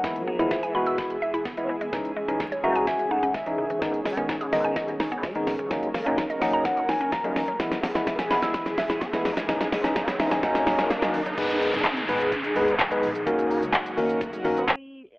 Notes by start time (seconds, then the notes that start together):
0.04 B2 E3 G#3 B3 E4 G#4, kick, snare, closed hi-hat
0.16 closed hi-hat
0.27 B3
0.39 E3 G#3 B3 E4, closed hi-hat
0.51 E5, kick, snare, closed hi-hat
0.63 G#5, closed hi-hat
0.75 E3 G#3 B3 F#4 B5
0.86 E6, closed hi-hat
0.98 B5, kick, snare, closed hi-hat
1.10 closed hi-hat
1.22 E5
1.34 E4, closed hi-hat
1.45 B3, kick, snare, closed hi-hat
1.57 E3 G#3 B3 E4, closed hi-hat
1.69 E3
1.81 G#3, closed hi-hat
1.93 C#3 E3 G#3 C#4 D#4, kick, snare, closed hi-hat
2.05 closed hi-hat
2.17 G#3
2.28 E3 G#3 C#4 D#4, closed hi-hat
2.40 D#4, kick, snare, closed hi-hat
2.52 C#5, closed hi-hat
2.64 E3 G#3 C#4 F#4 E5 A#5
2.75 G#5, closed hi-hat
2.87 E5 G#5, kick, snare, closed hi-hat
2.99 closed hi-hat
3.11 D#4 F#5
3.23 C#4, closed hi-hat
3.34 G#3 E5, kick, snare, closed hi-hat
3.46 E3 G#3 C#4 D#4, closed hi-hat
3.58 C#3
3.70 E3, closed hi-hat
3.82 G#2 B2 D#3 G#3 B3 D#4, kick, snare, closed hi-hat, riser
3.94 closed hi-hat
4.05 G#3, snare, open hi-hat
4.17 D#3 G#3 B3 C#4, closed hi-hat
4.29 D#4, kick, snare, closed hi-hat
4.41 G#4, closed hi-hat
4.52 D#3 G#3 B3 D#4 D#5, snare, open hi-hat
4.64 G#5, closed hi-hat
4.76 D#5, kick, snare, closed hi-hat
4.88 closed hi-hat
5.00 D#4, snare, open hi-hat
5.12 B3, closed hi-hat
5.23 G#3, kick, snare, closed hi-hat
5.35 D#3 G#3 B3 D#4, closed hi-hat
5.47 G#2, snare, open hi-hat
5.59 D#3, closed hi-hat
5.71 C#3 D#3 F#3 A#3 C#4 D#4 A#4, kick, snare, closed hi-hat
5.83 closed hi-hat
5.94 A#3, snare, open hi-hat
6.06 F#3 A#3 C#4 D#4, closed hi-hat
6.18 D#4, kick, snare, closed hi-hat
6.30 D#5, closed hi-hat
6.41 F#3 A#3 C#4 D#4 D#5 F#5, snare, open hi-hat
6.53 A#5, closed hi-hat
6.65 F#5, kick, snare, closed hi-hat
6.77 closed hi-hat
6.89 D#4 G#5, snare, open hi-hat
7.01 C#4, closed hi-hat
7.12 A#3 A#5, kick, snare, closed hi-hat
7.24 F#3 A#3 C#4 D#4, closed hi-hat
7.36 D#3, snare, open hi-hat
7.48 F#3, closed hi-hat
7.60 B2 E3 G#3 B3 E4 G#4, kick, snare, closed hi-hat, shaker
7.72 snare, closed hi-hat, shaker
7.83 B3, snare, open hi-hat, shaker
7.95 E3 G#3 B3 E4, snare, closed hi-hat, shaker
8.07 E5, kick, snare, closed hi-hat, shaker
8.19 G#5, snare, closed hi-hat, shaker
8.30 E3 G#3 B3 E4 B5, snare, open hi-hat, shaker
8.42 E6, snare, closed hi-hat, shaker
8.54 B5, kick, snare, closed hi-hat, shaker
8.66 snare, closed hi-hat, shaker
8.78 E5, snare, open hi-hat, shaker
8.90 E4, snare, closed hi-hat, shaker
9.01 B3, kick, snare, closed hi-hat, shaker
9.13 E3 G#3 B3 E4, snare, closed hi-hat, shaker
9.25 E3, snare, open hi-hat, shaker
9.37 G#3, snare, closed hi-hat, shaker
9.49 C#3 E3 G#3 C#4 D#4, kick, snare, closed hi-hat, shaker
9.61 snare, closed hi-hat, shaker
9.72 G#3, snare, open hi-hat, shaker
9.84 E3 G#3 C#4 D#4, snare, closed hi-hat, shaker
9.96 D#4, kick, snare, closed hi-hat, shaker
10.08 C#5, snare, closed hi-hat, shaker
10.19 E3 G#3 C#4 D#4 E5, snare, open hi-hat, shaker
10.31 G#5, snare, shaker
10.43 F#3 A#3 C#4 D#4 A#4 F#5, kick, snare, closed hi-hat, shaker
10.55 snare, closed hi-hat, shaker
10.67 D#4, snare, open hi-hat, shaker
10.79 C#4, snare, closed hi-hat, shaker
10.90 A#3, snare, closed hi-hat, shaker
11.02 F#3 A#3 C#4 D#4, snare, closed hi-hat, shaker
11.14 D#3, open hi-hat, shaker
11.26 F#3, closed hi-hat, shaker
11.38 G#1 B2 D#3 G#3 B3 D#4 G#4 B4, kick, closed hi-hat, crash, downlifter, shaker
11.50 closed hi-hat, shaker
11.62 open hi-hat, shaker
11.73 F#1, closed hi-hat, shaker
11.84 kick, snare, clap, closed hi-hat, shaker
11.97 closed hi-hat, shaker
12.09 G#1 G#3 B3 D#4 G#4 B4, open hi-hat, shaker
12.20 closed hi-hat, shaker
12.32 kick, closed hi-hat, shaker
12.44 closed hi-hat, shaker
12.56 G#1 G#3 B3 D#4 G#4 B4, open hi-hat, shaker
12.68 closed hi-hat, shaker
12.79 B1, kick, snare, clap, closed hi-hat, shaker
12.91 G#3 B3 D#4 G#4 B4, closed hi-hat, shaker
13.03 A#1, open hi-hat, shaker
13.15 closed hi-hat, shaker
13.26 D#2 C#3 F#3 A#3 C#4 D#4 F#4 A#4, kick, closed hi-hat, shaker
13.39 closed hi-hat, shaker
13.51 open hi-hat, shaker
13.62 C#2, closed hi-hat, shaker
13.73 kick, snare, clap, closed hi-hat, shaker
13.86 closed hi-hat, shaker
13.97 D#2 A#3 C#4 D#4 F#4 A#4, open hi-hat, shaker
14.09 closed hi-hat, shaker
14.21 kick, closed hi-hat, shaker
14.33 closed hi-hat, shaker
14.45 D#2 A#3 C#4 D#4 F#4 A#4, open hi-hat, shaker
14.57 closed hi-hat, shaker
14.68 F#2, kick, snare, clap, closed hi-hat, shaker